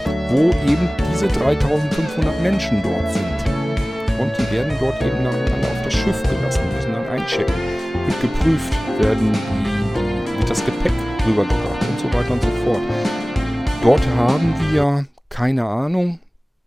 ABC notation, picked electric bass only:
X:1
M:4/4
L:1/16
Q:1/4=97
K:Alyd
V:1 name="Picked electric bass" clef=bass
=D,,2 z D,, C,,2 D,,2 z D,, =D,2 z2 C,,2- | C,,3 E,, z C,, C,3 z A,,2 A,,,2 A,,,2 | B,,,2 z B,,, B,,,2 A,,,2 =C,, =C, E,, C,, z4 | [K:F] F,,,2 z F,, z2 F,,,2 z2 G,,,2 z F,,, G,,, A,,, |
B,,,2 z B,, z2 B,,,2 z2 B,,,2 B,, z B,,, G,,, | A,,,2 z A,, z2 A,,,2 z2 C,,2 z A,,, G,,, F,,, |]